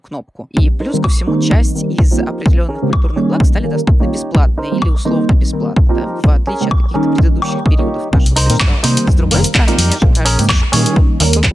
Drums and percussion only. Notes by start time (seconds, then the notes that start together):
0.57 kick
1.04 kick, high woodblock
1.51 kick
1.98 kick
2.46 kick
2.93 kick, high woodblock
3.40 kick
3.87 kick
4.35 kick
4.82 kick, high woodblock
5.29 kick
5.76 kick
6.24 kick
6.71 kick, high woodblock
7.18 kick
7.42 high woodblock
7.66 kick
8.13 kick
8.26 closed hi-hat
8.36 open hi-hat
8.50 closed hi-hat
8.60 kick, clap, high woodblock
8.84 open hi-hat
8.97 closed hi-hat
9.07 kick
9.31 open hi-hat
9.44 closed hi-hat
9.55 kick, clap
9.68 closed hi-hat
9.79 open hi-hat
9.92 closed hi-hat
10.02 kick
10.15 closed hi-hat
10.26 open hi-hat
10.39 closed hi-hat
10.49 kick, clap, high woodblock
10.73 open hi-hat
10.86 closed hi-hat
10.96 kick
11.20 open hi-hat
11.33 closed hi-hat
11.43 kick, clap